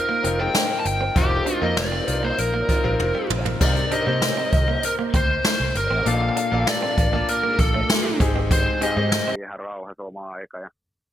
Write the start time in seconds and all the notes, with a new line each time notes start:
Already playing: C4 D#4 F4 G4 A#4
0.09 A#3
0.23 F1 C4 D#4 F4 A#4, closed hi-hat
0.39 C4 D#4 F4 A#4 G5
0.54 D4, snare, closed hi-hat
0.80 A5
0.85 G1 G5, muted clean electric guitar stroke, closed hi-hat
1.01 C4
1.15 F1 C4 D#4 F4 G4 A#4, kick, closed hi-hat
1.31 muted clean electric guitar stroke
1.46 D4, closed hi-hat
1.61 F2 A#3 C4 D#4 F4 A#4 D#5
1.77 F1 D5, snare, closed hi-hat
1.92 C4
2.07 C2 C4 D#4 F4 A#4, muted clean electric guitar stroke, closed hi-hat
2.23 A#3 C5
2.38 A#1 A#4, closed hi-hat
2.54 A#3
2.68 C4 D#4 F4 A#4, muted clean electric guitar stroke, kick, closed hi-hat
2.84 A#1 G3 C4 D#4 F4 A#4
3.00 F1, high tom
3.15 G3
3.30 A#1, muted clean electric guitar stroke, mid tom
3.45 A#3, floor tom
3.60 C2 C3 C4 D#4 G4 A#4 D5, kick, crash
3.76 muted clean electric guitar stroke, closed hi-hat
3.91 C4 D4 D#4 G4 A#4 D#5, closed hi-hat
4.06 C3 A#3 C4 D#4 G4 C5
4.22 snare, closed hi-hat
4.37 C4
4.52 C2, muted clean electric guitar stroke, kick, closed hi-hat
4.68 A#3
4.83 A#4, muted clean electric guitar stroke, closed hi-hat
4.99 A#3
5.14 D2 C4 C5, kick, closed hi-hat
5.44 D4 C5, snare, closed hi-hat
5.60 C2
5.75 G1 A#4, muted clean electric guitar stroke, closed hi-hat
5.90 A1 C4
6.05 A#1 A#2 A#3 D4 F4 A4 F5, closed hi-hat
6.21 muted clean electric guitar stroke
6.37 D4, closed hi-hat
6.51 A#1 A#3 D4 F4 A4
6.67 D5, snare, closed hi-hat
6.82 C4
6.97 A1, muted clean electric guitar stroke, kick, closed hi-hat
7.13 A#3 D4 F4 A5
7.28 A#4, closed hi-hat
7.43 A#3
7.59 A#1 A4, muted clean electric guitar stroke, kick, closed hi-hat
7.74 A3
7.89 snare, closed hi-hat
8.05 A3
8.20 G#1 G#2 C4 D#4 G4 G#4, muted clean electric guitar stroke, kick, closed hi-hat
8.36 C4
8.51 C5, kick, closed hi-hat
8.66 muted clean electric guitar stroke
8.81 C4 D#4 G4 G#4 D#5, closed hi-hat
8.96 G#2 G#3 C4 D#4 G4 G#4
9.12 snare, closed hi-hat
9.28 C4